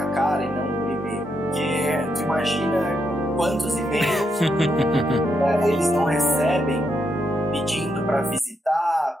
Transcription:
Already playing: G1 F3 D4 G4 C5
0.45 C4 A#4
0.72 A#3
1.24 F#1 D3 A3 A4 D5
1.50 C4
2.04 G1 D3 A#3 G4 D5
2.58 E4
2.85 D2 F3 D4 A#4
3.11 C4
3.64 A#3 F4 A#4
3.91 G#3
4.44 D#2 D#3 G3 G4 A#4
4.71 A#3
5.24 F2 D3 G#3 F4 D5
5.78 F4
6.06 D#2 D4 A#4
6.33 C4
6.87 G#1 F3 A#3 G#4 C5
7.15 G#3
7.71 A#1 D#3 G3 G4 D#5

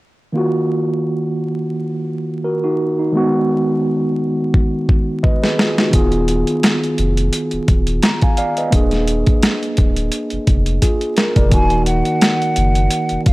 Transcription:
0.32 D#3 A#3 F4
0.37 F#4
2.44 F#4 A#4
2.64 D#4 F#4
2.99 D#4
3.12 D#3 G#3 B3
3.17 F#4
4.54 kick
4.89 kick
5.23 B4 D#5, kick
5.43 G#4 B4, snare
5.58 F4 G#4, snare
5.78 D#4 F#4, snare
5.90 D#1 D#3 B3 F4, kick, closed hi-hat
5.95 G#4
6.12 closed hi-hat
6.28 closed hi-hat
6.47 closed hi-hat
6.63 snare, closed hi-hat
6.84 closed hi-hat
6.98 F1, closed hi-hat
7.17 closed hi-hat
7.33 closed hi-hat
7.51 D#1, closed hi-hat
7.68 D#1, kick, closed hi-hat
7.87 closed hi-hat
8.03 A#5, snare, closed hi-hat
8.22 F5 G#5, kick, closed hi-hat
8.37 D5 F5, closed hi-hat
8.57 B4 D#5, closed hi-hat
8.71 D#1 A#3 D4, kick, closed hi-hat
8.75 G#4
8.91 snare, closed hi-hat
9.07 closed hi-hat
9.26 kick, closed hi-hat
9.43 snare, closed hi-hat
9.63 closed hi-hat
9.77 D1, kick, closed hi-hat
9.96 closed hi-hat
10.12 closed hi-hat
10.30 F1, closed hi-hat
10.47 F1, kick, closed hi-hat
10.66 closed hi-hat
10.82 F4 G#4, kick, closed hi-hat
11.01 closed hi-hat
11.17 A#4, snare, closed hi-hat
11.36 F1 A#4 D5, kick, closed hi-hat
11.49 D#1 D#3 A#3 D#4 G#5, kick, closed hi-hat
11.54 F#4
11.70 closed hi-hat
11.86 F#5, closed hi-hat
12.05 closed hi-hat
12.21 snare, closed hi-hat
12.42 closed hi-hat
12.56 F#1, closed hi-hat
12.75 closed hi-hat
12.90 closed hi-hat
13.09 F1, closed hi-hat
13.26 F1 F5, kick, closed hi-hat

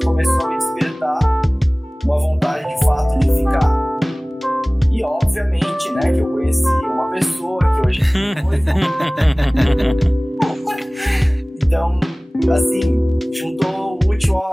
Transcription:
Already playing: C4 E4 F#4 B4
0.01 D2, closed hi-hat
0.25 C5
0.40 A4, closed hi-hat
0.81 snare, closed hi-hat
1.21 A4, kick, closed hi-hat
1.43 C2, kick, closed hi-hat
1.61 kick, closed hi-hat
2.01 D2, closed hi-hat
2.42 E5, snare, closed hi-hat
2.65 C5 A5
2.81 A#1 A4 F#5, kick, closed hi-hat
3.05 E5
3.16 C4 D4
3.21 A1 G4, kick, closed hi-hat
3.28 B4
3.46 G4
3.61 A4, kick, closed hi-hat
4.02 snare, closed hi-hat
4.41 C5, closed hi-hat
4.64 B1, closed hi-hat
4.82 kick, closed hi-hat
5.20 C2, kick, closed hi-hat
5.62 D5, snare, closed hi-hat
5.95 C4
5.99 D2 E4, closed hi-hat
6.03 F#4
6.08 C5
6.43 D2
6.65 C5
6.83 A4
7.22 snare
7.61 A4, kick
7.84 C2, kick
8.02 kick
8.42 D2
8.82 C5, snare
9.21 A#1, kick
9.54 C4
9.59 A1 D4, kick, closed hi-hat
9.63 G4
9.68 B4
10.01 kick, closed hi-hat
10.42 snare, closed hi-hat
10.82 closed hi-hat
11.04 B1, closed hi-hat
11.22 kick, closed hi-hat
11.61 C2, kick, closed hi-hat
12.02 snare, closed hi-hat
12.35 C4
12.39 D2 E4, closed hi-hat
12.43 F#4
12.48 B4
12.82 D2, closed hi-hat
13.21 closed hi-hat
13.62 snare, closed hi-hat
14.01 kick, closed hi-hat
14.24 C2, kick, closed hi-hat

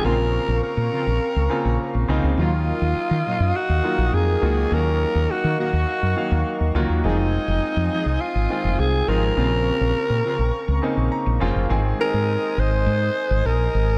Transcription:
Already playing: F3 C#4 G#4 F5
0.04 A#1 C#3 A#3 C4 F4 A#4 A#5 C#6
0.48 A#1
0.63 A#4, muted fretless electric bass stroke
0.77 A#2
0.93 C#3 C4 F4
1.07 A#1
1.36 C#2
1.50 C#3 A#3 C4 F4
1.65 A#1
1.95 A#1
2.08 C2 C#3 A#3 C4 D#4 F4
2.23 C#2
2.37 D#2 A#2 D#3 F#3 A#3 F4 A#4 D#5 D#6
2.81 D#2
2.96 muted fretless electric bass stroke
3.11 D#3
3.26 A#2 F#3 F4
3.40 F#2
3.56 F#4
3.69 D#2
3.83 D#3 F#3 A#3 F4
3.98 A#1
4.13 F2 G#4
4.41 C#2 D#3 F#3 A#3 F4 F#4
4.71 D#2 D#3 F#3 A#3 C#4 F#4 A#4 C#6
5.15 D#2
5.30 F#4, muted fretless electric bass stroke
5.44 D#3
5.59 D#3 A#3 F#4
5.73 D#2
6.02 F#2
6.16 D#3 F#3 A#3 F5
6.31 D#2
6.60 D#2
6.75 C#2 D#3 F#3 A#3 F4 F#4
6.89 D#2
7.04 F1 D#3 F3 G#3 C4 D#4 F4 G#4 G#5 D#6
7.48 F1
7.77 F2
7.92 F3 D#4 G#4
8.06 C2
8.21 F4
8.35 G#1
8.50 D#3 G#3 C4 F4
8.64 F1
8.79 C2 G#4
9.08 G#1 D#3 F3 G#3 C4 D#4 F4 G#4 A#4
9.37 A#1 C#3 A#3 C4 F4 A#5 C#6
9.81 A#1
10.10 A#2
10.25 C#3 C4 F4
10.39 A#1
10.68 C#2
10.82 C#3 A#3 C4 D#4
10.97 A#1
11.12 A#5
11.26 A#1
11.40 F1 C#3 A#3 C4 F4
11.55 F#1
11.69 G#1 D#3 G#3 C4 G#4 C5 D#5 G#5 D#6
11.99 D#3 G#3 C4 G#4 A#4
12.14 G#2
12.57 G#1 C5
12.86 G#2
13.30 G#1
13.45 A#1 A#4
13.74 G#1

